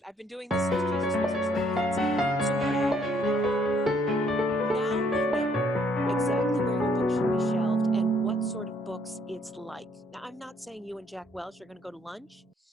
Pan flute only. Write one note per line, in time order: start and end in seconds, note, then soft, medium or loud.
0.72 0.92 F4 medium
1.56 1.95 F#4 medium
1.97 2.17 D4 medium
2.61 3.00 C#4 medium
3.03 3.22 F4 medium
3.23 3.83 G#4 medium
4.07 4.27 F4 medium
4.91 5.31 F#4 medium
5.33 5.53 D4 medium
5.96 6.36 C#4 medium
6.38 6.58 D4 medium
6.59 7.18 B3 medium
7.22 8.44 A3 medium